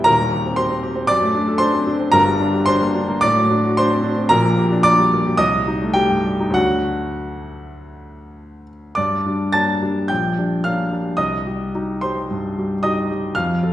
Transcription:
0.04 1.06 D#1 medium
0.04 1.06 D#2 medium
0.04 0.54 A#4 medium
0.04 0.57 A#5 loud
0.20 0.40 G3 medium
0.32 0.53 G4 medium
0.46 0.66 C4 medium
0.56 0.78 G4 medium
0.56 1.05 C5 medium
0.56 1.08 C6 loud
0.70 0.91 C4 medium
0.83 1.04 G4 medium
0.96 1.09 C4 medium
1.07 2.11 F#2 medium
1.07 1.57 D5 medium
1.07 1.60 D6 loud
1.22 1.43 A3 medium
1.35 1.56 D4 medium
1.48 1.69 A4 medium
1.58 1.82 D4 medium
1.58 2.09 C5 medium
1.58 2.13 C6 loud
1.73 1.95 C4 medium
1.87 2.09 D4 medium
2.00 2.14 C4 medium
2.12 3.19 G1 medium
2.12 3.19 G2 medium
2.12 2.63 A#4 medium
2.12 2.66 A#5 loud
2.27 2.48 G3 medium
2.40 2.62 D4 medium
2.54 2.75 G4 medium
2.66 2.90 D4 medium
2.66 3.18 C5 medium
2.66 3.21 C6 loud
2.82 3.03 A#3 medium
2.95 3.17 D4 medium
3.08 3.22 A#3 medium
3.21 4.26 A2 medium
3.21 3.72 D5 loud
3.21 3.76 D6 loud
3.37 3.58 F#3 medium
3.51 3.72 D4 medium
3.66 3.86 F#4 medium
3.77 3.99 D4 medium
3.77 4.27 C5 medium
3.77 4.30 C6 loud
3.92 4.12 C4 medium
4.04 4.24 D4 medium
4.18 4.30 C4 medium
4.29 5.36 A#1 medium
4.29 5.37 A#2 medium
4.29 4.80 A#4 medium
4.29 4.83 A#5 loud
4.45 4.66 A#3 medium
4.59 4.79 G4 medium
4.72 4.93 D4 medium
4.83 5.06 A#3 medium
4.83 5.36 D5 loud
4.83 5.39 D6 loud
4.99 5.20 G3 medium
5.13 5.35 A#3 medium
5.27 5.40 G4 medium
5.37 6.51 C2 medium
5.37 5.91 D#5 medium
5.37 5.94 D#6 loud
5.54 5.76 G3 medium
5.68 5.90 D#4 medium
5.82 6.04 A3 medium
5.94 6.18 G3 medium
5.94 6.51 G4 medium
5.94 6.54 G5 loud
6.10 6.33 G2 soft
6.26 6.49 G3 medium
6.40 6.55 D#4 medium
6.50 8.91 D2 medium
6.50 8.91 F#3 soft
6.50 8.92 A3 soft
6.50 8.93 D4 medium
6.50 8.67 F#5 loud
6.55 8.64 F#4 medium
8.95 10.07 G2 medium
8.95 9.50 D5 medium
8.95 9.53 D6 medium
9.26 9.51 G3 soft
9.26 9.51 D4 soft
9.53 9.79 A#3 soft
9.53 9.79 D4 medium
9.53 10.06 A5 medium
9.53 10.09 A6 loud
9.83 10.07 G3 soft
9.83 10.07 D4 soft
10.08 11.15 A#1 medium
10.08 10.61 G5 medium
10.08 10.64 G6 medium
10.39 10.63 G3 soft
10.39 10.62 D4 soft
10.64 10.89 A#3 soft
10.64 10.89 D4 soft
10.64 11.14 F5 medium
10.64 11.17 F6 medium
10.92 11.15 G3 soft
10.92 11.16 D4 soft
11.17 12.26 C2 medium
11.17 11.98 D#5 medium
11.17 12.01 D#6 medium
11.46 11.71 G3 soft
11.46 11.71 G4 soft
11.75 12.00 D#4 soft
11.75 12.00 G4 soft
12.01 12.27 G3 soft
12.01 12.28 G4 soft
12.01 12.79 C5 medium
12.01 12.83 C6 medium
12.31 12.73 G2 soft
12.58 12.81 G3 soft
12.58 12.82 G4 soft
12.83 13.07 D#4 soft
12.83 13.07 G4 soft
12.83 13.31 D#5 medium
12.83 13.35 D#6 medium
13.11 13.33 G3 soft
13.11 13.33 G4 medium
13.35 13.73 F2 medium
13.35 13.73 F5 medium
13.35 13.73 F6 medium
13.63 13.73 F3 soft
13.63 13.73 A4 soft

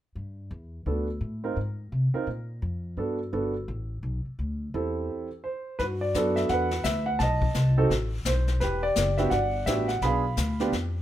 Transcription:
0.15 0.50 G2 medium
0.51 0.85 E2 medium
0.86 1.20 D2 medium
0.86 1.06 B3 soft
0.86 1.06 D4 soft
0.86 1.07 F#4 soft
0.86 1.07 A4 soft
1.21 1.55 A2 medium
1.44 1.56 C4 medium
1.44 1.56 D#4 soft
1.44 1.56 F4 soft
1.44 1.56 A#4 medium
1.56 1.91 G#2 medium
1.92 2.13 C3 medium
2.14 2.26 C4 medium
2.14 2.26 D#4 medium
2.14 2.26 F4 medium
2.14 2.26 A#4 medium
2.14 muted upright bass stroke soft
2.27 2.61 A#2 medium
2.62 2.96 F2 medium
2.97 3.32 G2 medium
2.97 3.17 B3 soft
2.97 3.18 D4 soft
2.97 3.18 F#4 soft
2.97 3.18 A4 medium
3.33 3.67 G1 medium
3.33 3.53 B3 soft
3.33 3.53 D4 soft
3.33 3.53 F#4 soft
3.33 3.53 A4 soft
3.68 4.02 A1 medium
4.03 4.24 B1 medium
4.26 muted upright bass stroke soft
4.39 4.73 D2 medium
4.74 5.08 E2 medium
4.74 5.27 C4 soft
4.74 5.27 E4 soft
4.74 5.27 G4 soft
4.74 5.27 A4 soft
5.44 5.80 C5 medium
5.79 6.14 G2 medium
5.79 6.15 F#4 soft
5.79 5.84 B4 medium
5.79 brush sweep soft
5.79 kick soft
5.79 snare soft
6.01 6.38 D5 medium
6.14 6.49 F#2 medium
6.14 6.68 B3 medium
6.14 6.68 D4 soft
6.14 6.69 F#4 medium
6.14 6.69 A4 medium
6.14 kick soft
6.14 snare soft
6.14 hi-hat pedal soft
6.36 6.50 E5 medium
6.36 snare soft
6.49 6.84 E2 medium
6.49 6.86 F#5 medium
6.49 brush sweep soft
6.49 kick soft
6.49 snare soft
6.53 7.18 B4 medium
6.71 snare soft
6.84 7.19 D2 medium
6.84 7.07 E5 medium
6.84 kick soft
6.84 snare medium
6.84 hi-hat pedal medium
7.06 7.19 F#5 medium
7.19 7.54 B1 medium
7.19 7.88 D#5 medium
7.19 7.86 A5 medium
7.19 brush sweep soft
7.19 kick soft
7.19 snare soft
7.42 kick soft
7.54 7.89 C2 medium
7.54 kick soft
7.54 snare soft
7.54 hi-hat pedal soft
7.77 7.89 C4 medium
7.77 7.90 D#4 medium
7.77 7.90 F#4 medium
7.77 7.90 A4 medium
7.90 8.24 A1 medium
7.90 brush sweep medium
7.90 kick soft
7.90 snare soft
8.25 8.60 B1 medium
8.25 8.62 C5 medium
8.25 kick soft
8.25 snare medium
8.25 hi-hat pedal medium
8.48 snare soft
8.60 8.95 E1 medium
8.60 9.18 G4 medium
8.60 8.84 B4 medium
8.60 brush sweep soft
8.60 kick soft
8.60 snare soft
8.83 9.16 D5 medium
8.96 9.30 F#1 medium
8.96 kick soft
8.96 snare medium
8.96 hi-hat pedal medium
9.18 9.30 B3 medium
9.18 9.31 D4 medium
9.18 9.31 F#4 medium
9.18 9.31 G4 medium
9.18 9.32 E5 medium
9.18 snare soft
9.30 9.66 G1 medium
9.30 9.99 D5 medium
9.30 9.67 F#5 medium
9.30 brush sweep soft
9.30 kick soft
9.30 snare soft
9.66 10.01 A1 medium
9.66 9.87 B3 medium
9.66 9.87 D4 soft
9.66 9.87 F#4 medium
9.66 9.87 G4 medium
9.66 9.89 E5 medium
9.66 kick soft
9.66 snare medium
9.66 hi-hat pedal medium
9.88 10.02 F#5 medium
9.88 snare soft
10.02 10.36 B1 medium
10.02 10.23 B3 medium
10.02 10.23 D4 medium
10.02 10.23 F4 soft
10.02 10.23 G#4 medium
10.02 10.69 B5 medium
10.02 brush sweep soft
10.02 kick soft
10.02 snare soft
10.06 10.70 F5 medium
10.37 10.71 D2 medium
10.37 kick soft
10.37 snare soft
10.37 hi-hat pedal soft
10.60 10.72 B3 medium
10.60 10.72 D4 medium
10.60 10.72 F4 medium
10.60 10.72 G4 medium
10.60 snare soft
10.72 11.02 F2 medium
10.72 brush sweep soft
10.72 kick soft
10.72 snare soft

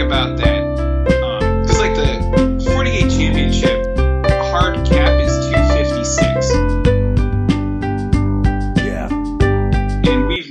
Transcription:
0.00 0.43 D4 medium
0.00 0.12 E4 medium
0.00 1.41 G4 medium
0.00 0.47 C5 medium
0.00 1.09 C5 medium
0.13 0.43 C2 medium
0.13 0.77 E4 medium
0.13 shaker soft
0.43 1.05 C2 medium
0.43 1.47 D4 medium
0.43 1.04 D5 medium
0.43 kick medium
0.43 shaker medium
0.76 1.48 E4 soft
0.76 shaker soft
1.06 1.38 C2 medium
1.06 1.74 C5 medium
1.06 snare medium
1.06 shaker medium
1.40 2.17 F1 medium
1.40 1.73 A4 medium
1.40 snare soft
1.40 shaker soft
1.69 2.37 A4 medium
1.69 kick loud
1.69 shaker medium
1.74 2.06 A4 medium
1.74 3.65 C5 medium
2.05 2.69 F4 medium
2.05 kick medium
2.05 shaker soft
2.20 2.65 F1 medium
2.20 shaker soft
2.33 2.41 C5 medium
2.33 snare loud
2.37 3.01 C4 medium
2.37 shaker medium
2.66 2.98 F1 medium
2.66 3.60 C5 medium
2.66 shaker soft
2.70 3.33 F4 soft
3.00 3.61 F1 medium
3.00 4.62 C4 medium
3.00 kick medium
3.00 shaker medium
3.33 3.98 F4 soft
3.33 shaker soft
3.49 shaker soft
3.63 3.94 F1 medium
3.63 4.30 C5 medium
3.63 snare medium
3.63 shaker medium
3.96 4.72 C2 medium
3.96 4.30 G4 medium
3.96 shaker soft
4.24 4.92 D5 medium
4.28 7.19 G4 medium
4.28 6.21 C5 medium
4.28 kick loud
4.28 shaker medium
4.60 4.94 E4 medium
4.60 kick medium
4.60 shaker soft
4.76 5.21 C2 medium
4.76 shaker soft
4.91 5.57 D4 medium
4.91 5.07 C5 medium
4.91 snare loud
4.91 shaker medium
5.06 5.57 D5 medium
5.24 5.54 C2 medium
5.24 5.90 E4 medium
5.24 shaker soft
5.54 6.17 C2 medium
5.54 5.70 E5 medium
5.54 kick medium
5.54 shaker medium
5.58 6.53 D4 medium
5.70 6.21 D5 medium
5.90 6.86 E4 soft
5.90 shaker soft
6.06 shaker soft
6.18 6.50 C2 medium
6.18 6.36 E5 medium
6.18 snare medium
6.18 shaker medium
6.36 6.51 C5 medium
6.50 7.49 D4 medium
6.50 8.71 B4 medium
6.50 shaker medium
6.54 6.83 F1 medium
6.69 shaker soft
6.85 7.29 G1 medium
6.85 7.18 B4 medium
6.85 8.77 D5 medium
6.85 kick loud
6.85 shaker medium
7.17 7.82 G4 medium
7.17 kick medium
7.17 shaker soft
7.32 7.77 G1 medium
7.49 8.13 D4 soft
7.49 snare loud
7.49 shaker medium
7.81 8.10 G1 medium
7.81 8.45 G4 medium
7.81 shaker soft
7.98 shaker soft
8.13 8.73 G1 medium
8.13 9.10 D4 medium
8.13 kick medium
8.13 shaker medium
8.44 9.73 G4 soft
8.44 kick medium
8.44 shaker soft
8.61 shaker soft
8.76 9.08 G1 medium
8.76 9.42 D5 medium
8.76 snare medium
8.76 shaker medium
9.08 9.38 F1 medium
9.08 10.06 D4 soft
9.08 shaker soft
9.25 shaker soft
9.40 10.32 G1 medium
9.40 10.06 G4 medium
9.40 10.36 D5 medium
9.40 kick loud
9.40 shaker medium
9.73 10.36 G4 medium
9.73 kick medium
9.73 shaker soft
9.89 shaker soft
10.04 10.36 D4 medium
10.04 10.36 B4 medium
10.04 snare loud
10.04 shaker medium

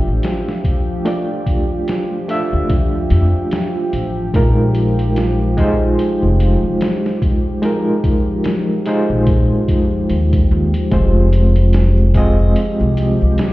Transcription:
0.00 10.89 F3 medium
0.00 1.01 A3 loud
0.00 1.02 D4 medium
0.00 1.02 F4 medium
0.00 10.89 G4 medium
0.00 1.03 E5 loud
0.07 0.22 A1 medium
0.23 snare loud
0.23 closed hi-hat medium
0.49 snare soft
0.64 kick medium
0.64 closed hi-hat medium
1.05 2.24 A3 medium
1.05 2.25 D4 medium
1.05 2.25 F4 medium
1.05 2.26 D5 medium
1.05 closed hi-hat medium
1.46 kick medium
1.46 closed hi-hat medium
1.88 snare loud
1.88 closed hi-hat medium
2.28 4.30 A3 medium
2.28 4.30 D4 medium
2.28 4.31 F4 medium
2.28 4.31 E5 loud
2.28 closed hi-hat medium
2.53 3.08 D2 loud
2.70 kick loud
2.70 closed hi-hat medium
3.10 3.32 F2 loud
3.10 closed hi-hat medium
3.51 snare loud
3.51 closed hi-hat medium
3.93 4.30 A1 medium
3.93 closed hi-hat medium
4.34 5.95 A#1 loud
4.34 5.53 G#3 medium
4.34 5.54 D#4 medium
4.34 5.54 F4 medium
4.34 5.54 A#4 medium
4.34 kick loud
4.34 closed hi-hat medium
4.75 closed hi-hat medium
4.99 closed hi-hat soft
5.16 snare loud
5.16 closed hi-hat medium
5.57 7.59 G#3 loud
5.57 7.59 D#4 medium
5.57 7.59 F4 medium
5.57 7.60 C5 loud
5.57 kick loud
5.57 closed hi-hat medium
5.99 closed hi-hat medium
6.23 6.58 F1 medium
6.40 closed hi-hat medium
6.64 6.79 F1 medium
6.81 snare loud
6.81 closed hi-hat medium
7.06 snare soft
7.22 kick loud
7.22 closed hi-hat medium
7.62 8.82 G#3 medium
7.62 8.82 D#4 medium
7.62 8.83 F4 medium
7.62 8.83 A#4 medium
7.62 closed hi-hat medium
8.04 kick medium
8.04 closed hi-hat medium
8.44 snare loud
8.44 closed hi-hat medium
8.86 10.88 G#3 medium
8.86 10.88 D#4 medium
8.86 10.88 F4 medium
8.86 10.89 C5 loud
8.86 closed hi-hat medium
9.10 9.68 A#1 medium
9.27 kick loud
9.27 closed hi-hat medium
9.68 10.12 F1 medium
9.68 kick loud
9.68 closed hi-hat medium
10.10 10.47 D#2 medium
10.10 closed hi-hat medium
10.33 kick loud
10.33 closed hi-hat medium
10.51 10.72 D#2 loud
10.74 closed hi-hat medium
10.90 12.53 F1 loud
10.90 13.53 F3 medium
10.90 12.11 G#3 medium
10.90 12.11 C4 medium
10.90 12.12 F4 medium
10.90 13.53 G4 medium
10.90 12.12 C5 medium
10.90 kick loud
10.90 closed hi-hat medium
10.90 maracas soft
11.33 closed hi-hat medium
11.33 maracas medium
11.56 closed hi-hat soft
11.56 maracas soft
11.73 snare loud
11.73 closed hi-hat medium
11.73 maracas medium
11.97 maracas soft
12.14 13.53 G#3 medium
12.14 13.53 C4 medium
12.14 13.53 F4 medium
12.14 13.53 D#5 loud
12.14 kick loud
12.14 closed hi-hat medium
12.14 triangle medium
12.14 maracas loud
12.39 maracas soft
12.56 closed hi-hat medium
12.56 maracas soft
12.79 13.15 C2 loud
12.79 maracas soft
12.97 closed hi-hat medium
12.97 maracas medium
13.21 13.37 C2 medium
13.21 maracas soft
13.38 snare loud
13.38 closed hi-hat medium
13.38 maracas medium

